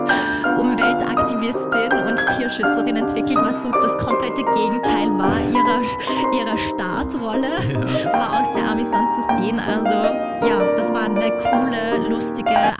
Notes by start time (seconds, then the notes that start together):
Already playing: D2 D3 B3 F4 D5 F5 D6 E6 F6
0.09 D2 G5 G6
0.44 D3 B3 F4 F5 F6
0.82 D3 B3 F4 F5 F6
1.17 C2 D#5 D#6
1.54 D#3 C4 G4
1.72 F5 F6
1.91 D#3 C4 G4 G5 G6
2.18 G#6
2.27 B1 G5 G6
2.63 D3 D4 G4 F5 F6
3.01 D3 D4 G4
3.36 C2 D#5 D#6
3.73 D#3 C4 G4 D5 D6
4.11 D#3 C4 G4 C5 C6
4.47 F2 A#4 A#5
4.83 D3 D4 F4 G#4 G#5
5.24 G2 D3 B3 D4 G4 G5
5.55 B5
5.65 C2 B4 B5
6.07 C3 C4 D#4 C6
6.17 A#5
6.24 C5 C6
6.51 C3 C4 D#4
6.93 C2
7.33 C3 C4 D#4
7.75 C3 C4 D#4
7.94 D#5
8.06 F5
8.14 D#1 D#2 G5
8.33 G#5
8.54 G3 A#3 D#4
8.93 A#5
9.29 A#1 A#2 G5
9.66 G3 A#3 D#4
9.85 F5
10.04 D#5
10.42 D1 D2 A#4
10.60 D5
10.80 A#3 F4
11.16 D5
11.45 F5
11.53 D#1 D#2 G5
11.91 A#3 D#4 G4
12.46 F5
12.56 G5
12.63 F1 F2 G#5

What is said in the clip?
Umweltaktivistin und Tierschützerin entwickelt, was so das komplette Gegenteil war ihrer, ihrer Startrolle. Ja. War auch sehr amüsant zu sehen. Also ja, das war eine coole, lustige,